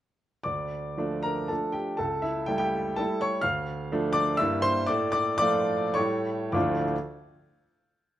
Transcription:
grand piano
0.43 D2 D5 D6
0.97 F3 A3 D4
1.23 A#4 A#5
1.48 F3 A3 D4 A4 A5
1.72 G4 G5
1.97 C#2 A4 A5
2.22 E4 E5
2.46 G3 A3 E4 G5
2.58 G4 G5
2.96 G3 A3 E4 A4 A5
3.21 C#5 C#6
3.41 D2 F5 F6
3.92 F3 A3 D4
4.13 D5 D6
4.37 G2 G3 A#3 E4 E5 E6
4.62 C5 C6
4.87 A2 D5 D6
5.12 D5 D6
5.38 F3 A3 F4 D5 D6
5.94 A2 G3 A3 E4 C#5 C#6
6.52 D2 A2 F3 A3 D4 F4 D6

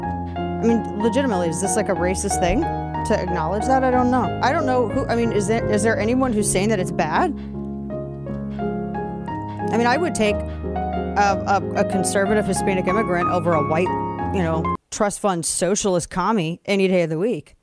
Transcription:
grand piano
0.03 F2 G#5
0.36 F3 C#4 F4 F5
0.69 F3 C#4 F4 G#5
1.00 F#2 A#5
1.32 F3 C#4 A#4 G#5
1.65 F3 C#4 A#4 F#5
1.96 D#2 G#5
2.30 D#3 D#4 A#4 F#5
2.62 D#3 D#4 A#4 G#5
2.94 D#2 A#5
3.27 D#3 D#4 A#4 G#5
3.60 D#3 D#4 A#4 F#5
3.92 G#1 G#5
4.24 D#3 C4 G#4 F5
4.57 D#3 C4 G#4 D#5
4.90 A#1 C#5
5.22 C#3 C#4 F4 A#4
5.59 G#1 D#3 G#3 F#4 C5
5.97 C#2 C#5
6.38 C#3 G#3 F4
6.78 C#3 G#3 F4
7.15 C#2
7.54 C#3 G#3 F4
7.90 C#3 G#3 F4 D#5
8.26 C#2 C#5
8.59 F3 G#3 G#4 F5
8.94 F3 G#3 G#4 G#5
9.28 G#2 A#5
9.59 F3 G#3 G#4 G#5
9.92 F3 G#3 G#4 F5
10.26 D#2 D#5
10.63 F#3 C4 G#4
10.76 F#5
10.93 F#3 C4 G#4 F5
11.26 G#2 D#5
11.61 F#3 C4 G#4
11.75 D#5
11.92 F#3 C4 G#4 F#5
12.26 C#2 F5
12.56 F3 C#4 G#4 G#5
12.89 F3 C#4 G#4 C#6
13.22 G#2 D#6
13.52 F3 C#4 G#4 C#6
13.86 F3 C#4 G#4 A#5
14.19 F2 G#5
14.53 F3 C#4 G#4
14.65 C6

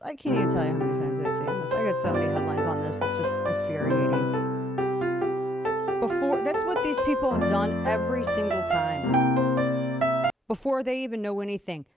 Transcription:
grand piano
0.26 C3 G3
0.31 C4 E4
0.36 A4
0.81 G4
1.25 A4
1.48 B4
1.71 C5
2.04 G2 G3
2.09 B3 F4
2.14 D5
2.36 G4
2.57 A4
3.01 B4
3.24 C5
3.45 D5
3.80 C3 G3
3.85 C4 E4
3.90 C5
4.13 B4
4.33 A4
4.78 G4
5.01 F4
5.21 G4
5.65 A4
5.88 G4
6.10 F4
6.32 G4
6.54 A4
6.76 B4
6.97 C5
7.31 F2 A3
7.36 C4 F4
7.41 D5
7.86 C5
8.27 D5
8.51 E5
8.70 F5
9.03 C3 A#3
9.09 C4 E4
9.14 G5
9.36 C5
9.57 D5
10.01 E5
10.24 F5

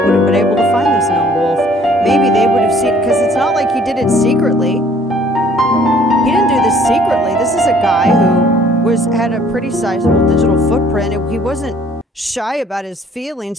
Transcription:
upright piano
0.03 G2 G3 B3
0.08 F4 B4
0.35 D5
0.57 F5
0.85 G#5
1.10 G5
1.35 B4
1.58 D5
1.84 F5
2.04 G3 D4
2.09 G5
2.34 F5
2.58 E5
2.85 D#5
3.10 D5
3.35 G5
4.01 C3 G3
4.08 A#3 D#4
5.10 G5
5.35 A#5
5.58 C6
5.71 A#3 C4 D#4
5.86 A5
6.10 A#5
6.35 G#5
6.57 G5
6.85 F5
7.10 D#5
7.35 E5
7.58 F5
7.83 G5
8.04 A#2 F3 G#3
8.09 C#4 G#5
9.06 A#4
9.39 G#4
9.73 F4
10.04 D#2 D#3 G3
10.09 C#4

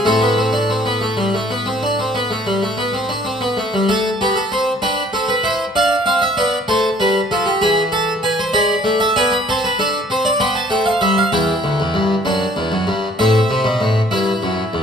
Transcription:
harpsichord
0.05 A2 A3 C4 A4
0.21 B3
0.37 C4
0.53 D4
0.70 C4
0.86 B3
1.01 A3
1.17 G3
1.34 A3
1.51 B3
1.66 C4
1.83 D4
1.99 C4
2.15 B3
2.31 A3
2.47 G3
2.63 A3
2.78 B3
2.93 C4
3.09 D4
3.25 C4
3.41 B3
3.57 A3
3.74 G3
3.89 A3 A4 A5
4.21 B3 G4
4.36 A4
4.52 C4 C5
4.82 D4 B4 G5
5.13 C4 A4
5.29 B4
5.43 E4 C5
5.76 D4 D5 F5
6.06 C4 F5
6.22 E5
6.37 B3 D5
6.68 A3 C5 A5
7.00 G3 B4
7.31 F3 A4
7.46 G4
7.61 E3 G#4 B5
7.92 A4 A5
8.23 B4 G#5
8.39 C5
8.53 G#3 D5 B5
8.84 A3
9.00 E5 A5
9.16 B3 D5 G#5
9.32 B5
9.49 C4 C5 A5
9.64 B4
9.79 D4 A4
10.10 C4 C5
10.25 D5
10.40 B3 C5 G5
10.55 A5
10.70 A3 G5
10.86 F5
11.01 G3 E5
11.18 F5
11.32 E2 E4 G5
11.64 D2
11.80 E2
11.94 G2
12.25 F#2 D4
12.56 E2
12.72 F#2
12.87 G2
13.19 A2 C4 E5
13.50 C3
13.64 B2
13.81 A2
14.11 G2 E4
14.43 F#2
14.73 E2

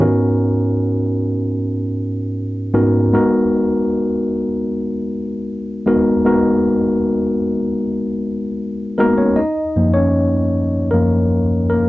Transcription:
tine electric piano
0.00 G#2 B3 C#4 D#4 F#4 A#4
2.74 G#2 B3 C#4 D#4 F#4 A#4
3.13 G#3 B3 D#4 F#4 A#4
5.86 G#3 B3 D#4 F#4 A#4
6.25 G#3 B3 D#4 F#4 A#4
8.98 G#3 A#3 B3 D#4 F#4 A#4
9.18 C#4 C#5
9.36 D#4 D#5
9.76 F#2 F3 A#3
9.94 C#4 C#5
10.91 F#2 F3 A#3 A#4
11.70 A#3 A#4

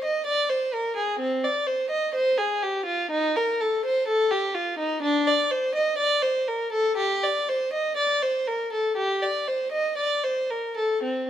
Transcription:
violin
0.04 D#5
0.26 D5
0.49 C5
0.73 A#4
0.96 G#4
1.19 C4
1.43 D5
1.67 C5
1.90 D#5
2.14 C5
2.37 G#4
2.62 G4
2.85 F4
3.11 D#4
3.36 A#4
3.61 A4
3.85 C5
4.07 A4
4.30 G4
4.54 F4
4.78 D#4
5.02 D4
5.27 D5
5.51 C5
5.74 D#5
5.98 D5
6.22 C5
6.47 A#4
6.72 A4
6.97 G4
7.23 D5
7.48 C5
7.73 D#5
7.96 D5
8.22 C5
8.47 A#4
8.72 A4
8.97 G4
9.22 D5
9.47 C5
9.72 D#5
9.97 D5
10.23 C5
10.50 A#4
10.76 A4
11.03 C4

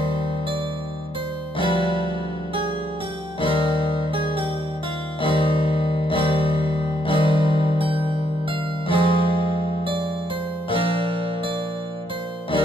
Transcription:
harpsichord
Already playing: D#2 G3 C4 C5
0.47 D5
1.15 C5
1.55 D2 F3 G3
1.60 D4 B4
2.54 G#4
3.00 G4
3.38 D#2 D#3 G3
3.44 C4 A#4
4.13 G#4
4.37 G4
4.83 F4
5.19 D#2 D#3 G3
5.24 C4 D#4
6.10 D#2 D#3 G3
6.15 C4 G4
7.05 C2 D#3 G3
7.11 C4 D#5
7.81 G5
8.48 F5
8.86 F2 F3
8.91 G#3 C4 D#5
9.87 D5
10.30 C5
10.68 A#2 F3 A#3
10.74 D4 A#4
11.43 D5
12.10 C5
12.48 D#2 D#3
12.53 G3 D4
12.57 A#4

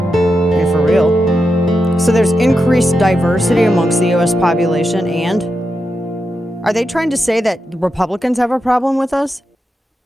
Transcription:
steel-string acoustic guitar
Already playing: G2 A#2 F3 F4
0.13 F2 A4
0.51 C4
0.88 A3
1.27 F3 C4
1.68 A3
2.09 A4
2.50 C3 A3
2.93 C4
3.37 A#2
3.42 F3
3.47 A#3
3.51 D4
3.57 F4

